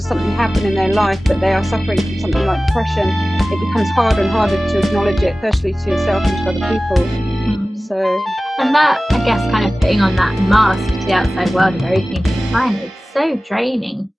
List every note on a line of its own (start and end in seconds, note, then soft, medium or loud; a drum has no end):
0.00 1.22 F1 medium
0.00 0.64 D#4 medium
0.00 0.64 F4 medium
0.00 0.65 A4 loud
0.18 1.06 G3 medium
0.18 1.06 A3 medium
0.18 1.06 C4 medium
0.18 1.07 D#4 medium
0.55 kick medium
0.55 snare loud
0.55 closed hi-hat medium
0.92 snare soft
1.12 snare soft
1.25 2.29 F1 loud
1.25 2.41 G3 medium
1.25 2.41 A3 medium
1.25 2.41 C4 medium
1.25 1.81 D#4 medium
1.25 2.41 D#4 medium
1.25 1.82 F4 medium
1.25 1.82 A4 loud
1.25 kick loud
1.25 closed hi-hat medium
1.63 snare soft
1.97 snare loud
1.97 closed hi-hat medium
2.32 2.65 C2 medium
2.32 2.60 D#4 medium
2.32 2.61 F4 medium
2.32 2.61 G4 medium
2.32 2.42 G#4 medium
2.32 2.43 C5 medium
2.32 2.57 E5 loud
2.32 kick medium
2.56 2.69 G5 medium
2.68 3.01 D#2 medium
2.68 3.44 A5 loud
2.68 kick loud
2.68 closed hi-hat medium
2.87 3.49 D#4 medium
2.87 3.49 F4 medium
2.87 3.50 A4 medium
3.02 4.07 F2 medium
3.02 3.91 G3 medium
3.02 3.91 A3 medium
3.02 3.91 C4 medium
3.02 3.91 D#4 medium
3.39 3.78 C6 medium
3.39 kick medium
3.39 snare loud
3.39 closed hi-hat medium
3.76 3.99 A5 medium
3.76 snare soft
3.98 4.11 G5 loud
4.09 4.44 E1 medium
4.09 5.26 G#3 medium
4.09 5.26 B3 medium
4.09 4.65 D4 medium
4.09 5.26 D4 medium
4.09 4.66 F4 medium
4.09 5.26 F4 medium
4.09 4.66 G#4 medium
4.09 kick loud
4.09 closed hi-hat medium
4.13 4.50 E5 loud
4.46 5.14 E1 medium
4.46 5.17 D5 loud
4.46 snare soft
4.82 snare loud
4.82 closed hi-hat medium
5.16 5.36 E1 loud
5.16 5.44 D4 medium
5.16 5.45 F4 medium
5.16 5.45 G#4 medium
5.16 kick medium
5.53 6.92 E1 medium
5.53 kick loud
5.53 closed hi-hat medium
5.72 6.34 D4 medium
5.72 6.34 F4 medium
5.72 6.34 G#4 medium
5.88 6.76 G#3 medium
5.88 6.76 B3 medium
5.88 6.77 D4 medium
5.88 6.77 F4 medium
5.88 6.09 D5 loud
6.12 6.28 E5 loud
6.25 6.44 G#5 medium
6.25 kick medium
6.25 snare loud
6.25 closed hi-hat medium
6.62 6.70 D#5 medium
6.62 6.70 F5 medium
6.62 6.96 G#5 medium
6.96 7.51 A1 medium
6.96 7.55 G3 medium
6.96 7.55 B3 medium
6.96 7.55 C4 medium
6.96 7.55 E4 medium
6.96 7.51 G4 medium
6.96 7.51 A4 medium
6.96 kick loud
6.96 closed hi-hat medium
6.96 crash medium
8.05 8.22 C6 loud
8.26 8.41 A5 medium
8.40 8.58 G5 medium
8.60 8.66 D5 medium
8.60 8.68 F5 medium
8.60 8.79 A5 medium
8.74 8.98 G5 medium
8.74 8.96 A5 medium
8.94 9.13 E5 medium
8.94 9.15 E5 loud
9.09 9.77 A#1 loud
9.09 9.69 G#3 loud
9.09 9.69 C4 medium
9.09 9.68 D4 medium
9.09 9.69 D4 medium
9.09 9.69 F4 loud
9.09 9.68 G#4 medium
9.09 9.68 A#4 loud
9.09 9.77 D5 medium
9.09 kick medium
9.09 snare loud
9.09 closed hi-hat soft
9.14 9.46 F5 medium
9.81 12.14 A1 medium
9.81 12.13 G3 medium
9.81 12.13 B3 medium
9.81 12.13 C4 medium
9.81 12.13 E4 medium
9.81 12.13 G4 medium
9.81 12.13 A4 medium
9.81 kick loud
9.81 crash medium
10.18 kick medium
10.18 crash soft
10.37 crash soft
10.53 kick medium
10.53 crash soft
10.73 crash soft
10.89 kick medium
10.89 crash soft
11.09 crash soft
11.25 kick medium
11.25 crash soft
11.45 snare medium
11.60 high tom medium
11.80 mid tom medium
11.96 mid tom medium
12.16 floor tom medium
12.24 12.55 A1 medium
12.24 12.55 G3 medium
12.24 12.55 A3 medium
12.24 12.55 B3 medium
12.24 12.55 C4 medium
12.24 12.55 E4 medium
12.24 12.56 G4 medium
12.24 12.56 A4 medium
12.24 kick loud
12.24 snare medium
12.24 crash loud